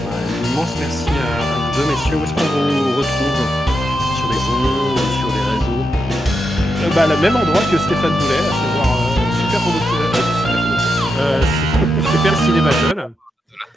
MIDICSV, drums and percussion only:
0, 0, Header, 1, 2, 480
1, 0, Start_track
1, 0, Tempo, 646552
1, 800, Time_signature, 4, 2, 24, 8
1, 9586, End_track
2, 0, Start_track
2, 0, Title_t, "Drums"
2, 85, Note_on_c, 9, 46, 52
2, 159, Note_off_c, 9, 46, 0
2, 202, Note_on_c, 9, 38, 29
2, 276, Note_off_c, 9, 38, 0
2, 326, Note_on_c, 9, 46, 69
2, 400, Note_off_c, 9, 46, 0
2, 561, Note_on_c, 9, 46, 47
2, 635, Note_off_c, 9, 46, 0
2, 802, Note_on_c, 9, 36, 106
2, 804, Note_on_c, 9, 46, 65
2, 876, Note_off_c, 9, 36, 0
2, 878, Note_off_c, 9, 46, 0
2, 1045, Note_on_c, 9, 46, 43
2, 1119, Note_off_c, 9, 46, 0
2, 1283, Note_on_c, 9, 46, 66
2, 1357, Note_off_c, 9, 46, 0
2, 1523, Note_on_c, 9, 36, 81
2, 1524, Note_on_c, 9, 46, 45
2, 1597, Note_off_c, 9, 36, 0
2, 1598, Note_off_c, 9, 46, 0
2, 1764, Note_on_c, 9, 38, 106
2, 1764, Note_on_c, 9, 46, 63
2, 1838, Note_off_c, 9, 38, 0
2, 1838, Note_off_c, 9, 46, 0
2, 2003, Note_on_c, 9, 46, 47
2, 2078, Note_off_c, 9, 46, 0
2, 2244, Note_on_c, 9, 46, 66
2, 2318, Note_off_c, 9, 46, 0
2, 2486, Note_on_c, 9, 46, 51
2, 2560, Note_off_c, 9, 46, 0
2, 2724, Note_on_c, 9, 36, 104
2, 2727, Note_on_c, 9, 46, 59
2, 2799, Note_off_c, 9, 36, 0
2, 2801, Note_off_c, 9, 46, 0
2, 2967, Note_on_c, 9, 46, 51
2, 3041, Note_off_c, 9, 46, 0
2, 3207, Note_on_c, 9, 46, 61
2, 3281, Note_off_c, 9, 46, 0
2, 3447, Note_on_c, 9, 36, 75
2, 3450, Note_on_c, 9, 46, 50
2, 3521, Note_off_c, 9, 36, 0
2, 3525, Note_off_c, 9, 46, 0
2, 3684, Note_on_c, 9, 38, 109
2, 3684, Note_on_c, 9, 46, 70
2, 3758, Note_off_c, 9, 38, 0
2, 3758, Note_off_c, 9, 46, 0
2, 3927, Note_on_c, 9, 46, 50
2, 4002, Note_off_c, 9, 46, 0
2, 4164, Note_on_c, 9, 36, 62
2, 4238, Note_off_c, 9, 36, 0
2, 4405, Note_on_c, 9, 36, 77
2, 4479, Note_off_c, 9, 36, 0
2, 4527, Note_on_c, 9, 38, 76
2, 4601, Note_off_c, 9, 38, 0
2, 4644, Note_on_c, 9, 49, 105
2, 4645, Note_on_c, 9, 36, 99
2, 4719, Note_off_c, 9, 36, 0
2, 4719, Note_off_c, 9, 49, 0
2, 4886, Note_on_c, 9, 36, 87
2, 4960, Note_off_c, 9, 36, 0
2, 5009, Note_on_c, 9, 38, 30
2, 5084, Note_off_c, 9, 38, 0
2, 5131, Note_on_c, 9, 46, 48
2, 5205, Note_off_c, 9, 46, 0
2, 5602, Note_on_c, 9, 38, 106
2, 5602, Note_on_c, 9, 46, 57
2, 5677, Note_off_c, 9, 38, 0
2, 5677, Note_off_c, 9, 46, 0
2, 6086, Note_on_c, 9, 46, 64
2, 6160, Note_off_c, 9, 46, 0
2, 6562, Note_on_c, 9, 46, 63
2, 6564, Note_on_c, 9, 36, 110
2, 6636, Note_off_c, 9, 46, 0
2, 6638, Note_off_c, 9, 36, 0
2, 6803, Note_on_c, 9, 36, 88
2, 6877, Note_off_c, 9, 36, 0
2, 6926, Note_on_c, 9, 38, 32
2, 7000, Note_off_c, 9, 38, 0
2, 7046, Note_on_c, 9, 46, 57
2, 7120, Note_off_c, 9, 46, 0
2, 7526, Note_on_c, 9, 38, 114
2, 7526, Note_on_c, 9, 46, 59
2, 7600, Note_off_c, 9, 38, 0
2, 7600, Note_off_c, 9, 46, 0
2, 8007, Note_on_c, 9, 46, 58
2, 8081, Note_off_c, 9, 46, 0
2, 8478, Note_on_c, 9, 46, 50
2, 8479, Note_on_c, 9, 36, 104
2, 8552, Note_off_c, 9, 46, 0
2, 8553, Note_off_c, 9, 36, 0
2, 8718, Note_on_c, 9, 36, 94
2, 8792, Note_off_c, 9, 36, 0
2, 8958, Note_on_c, 9, 46, 51
2, 9032, Note_off_c, 9, 46, 0
2, 9436, Note_on_c, 9, 38, 106
2, 9436, Note_on_c, 9, 46, 54
2, 9511, Note_off_c, 9, 38, 0
2, 9511, Note_off_c, 9, 46, 0
2, 9586, End_track
0, 0, End_of_file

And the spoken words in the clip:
bah, un immense merci à, à vous deux, messieurs. Où est-ce qu'on vous retrouve? Sur des ondes ou sur des réseaux? Euh, bah, le même endroit que Stéphane Boulet, à savoir euh, Super Robot, Super Robot Tyson, Euh, su- Super Ciné Battle,